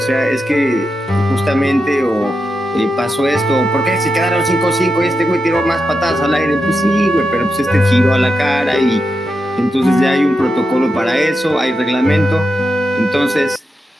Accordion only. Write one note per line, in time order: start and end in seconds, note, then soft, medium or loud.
0.00 0.52 B4 medium
0.52 1.10 A4 medium
1.09 1.67 G4 medium
1.65 2.23 F#4 medium
2.22 3.37 G4 medium
3.34 5.60 A4 medium
5.54 6.59 C#5 medium
6.61 7.71 C#5 medium
7.67 8.76 B4 medium
8.74 9.29 A4 medium
9.27 9.75 G4 medium
9.76 9.83 G4 soft
9.84 10.41 F#4 medium
10.41 10.97 A4 medium
10.96 11.52 B4 medium
11.51 12.07 A4 medium
12.05 13.56 B4 medium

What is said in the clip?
sea, es que justamente o eh, pasó esto, ¿por qué se quedaron 5-5 y este güey tiró más patadas al aire? Pues sí, güey, pero pues este giró a la cara y entonces ya hay un protocolo para eso, hay reglamento. Entonces,